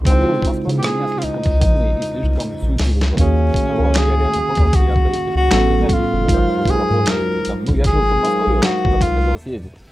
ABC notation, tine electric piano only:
X:1
M:4/4
L:1/8
Q:"Swing 16ths" 1/4=77
K:Ebdor
V:1 name="Tine electric piano"
[D,A,E_F=Fc]8 | [E,B,DGAf]6 [=A,,=G,=B,^C=A]2 | [G,A,EFBc]4- [G,A,EFBc] [G,A,EBcf]3 |]